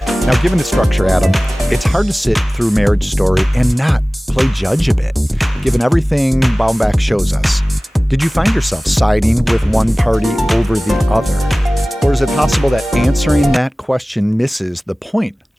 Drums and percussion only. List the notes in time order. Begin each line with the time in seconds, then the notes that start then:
0.06 snare, clap, closed hi-hat, open hi-hat
0.21 snare, closed hi-hat, shaker
0.32 kick, snare, clap, closed hi-hat, shaker
0.46 snare, closed hi-hat, shaker
0.58 snare, closed hi-hat, open hi-hat
0.72 snare, closed hi-hat, shaker
0.83 kick, closed hi-hat, shaker
0.98 closed hi-hat, shaker
1.09 closed hi-hat, open hi-hat
1.23 closed hi-hat, shaker
1.34 kick, snare, clap, closed hi-hat, shaker
1.48 snare, closed hi-hat, shaker
1.60 snare, closed hi-hat, open hi-hat
1.74 snare, closed hi-hat, open hi-hat, shaker
1.85 kick, closed hi-hat, crash
2.11 open hi-hat
2.25 closed hi-hat
2.36 kick, clap, closed hi-hat
2.61 open hi-hat
2.76 closed hi-hat
2.87 kick, closed hi-hat
3.12 open hi-hat
3.26 closed hi-hat
3.38 kick, clap, closed hi-hat
3.63 open hi-hat
3.70 closed hi-hat
3.77 closed hi-hat
3.88 kick, closed hi-hat
4.14 open hi-hat
4.28 closed hi-hat
4.39 kick, clap, closed hi-hat
4.65 open hi-hat
4.79 closed hi-hat
4.90 kick, closed hi-hat
5.16 open hi-hat
5.30 closed hi-hat
5.41 kick, clap, closed hi-hat
5.67 open hi-hat
5.74 closed hi-hat
5.81 closed hi-hat
5.92 kick, closed hi-hat
6.17 open hi-hat
6.32 closed hi-hat
6.43 kick, clap, closed hi-hat
6.68 open hi-hat
6.82 closed hi-hat
6.94 kick, closed hi-hat
7.19 open hi-hat
7.33 closed hi-hat
7.44 kick, clap, closed hi-hat
7.70 open hi-hat
7.77 closed hi-hat
7.84 closed hi-hat
7.95 kick, closed hi-hat
8.21 clap, open hi-hat
8.35 closed hi-hat
8.46 kick, clap, closed hi-hat
8.72 open hi-hat
8.86 closed hi-hat
8.97 kick, closed hi-hat
9.22 open hi-hat
9.37 closed hi-hat
9.48 kick, clap, closed hi-hat
9.73 open hi-hat
9.80 closed hi-hat
9.87 open hi-hat
9.99 kick, closed hi-hat, shaker
10.13 snare, shaker
10.24 closed hi-hat, open hi-hat
10.38 snare, closed hi-hat, shaker
10.49 kick, snare, clap, closed hi-hat, shaker
10.64 shaker
10.75 closed hi-hat, open hi-hat
10.89 snare, closed hi-hat, shaker
11.00 kick, closed hi-hat, shaker
11.15 shaker
11.26 closed hi-hat, open hi-hat
11.40 snare, closed hi-hat, shaker
11.51 kick, snare, clap, closed hi-hat, shaker
11.66 shaker
11.77 snare, closed hi-hat, open hi-hat
11.84 closed hi-hat
11.91 closed hi-hat, shaker
12.02 kick, closed hi-hat, shaker
12.16 snare, shaker
12.27 snare, open hi-hat
12.42 closed hi-hat, shaker
12.53 kick, snare, clap, closed hi-hat, shaker
12.68 shaker
12.78 closed hi-hat, open hi-hat
12.92 snare, closed hi-hat, shaker
13.04 kick, closed hi-hat, shaker
13.18 shaker
13.29 closed hi-hat, open hi-hat
13.43 closed hi-hat, shaker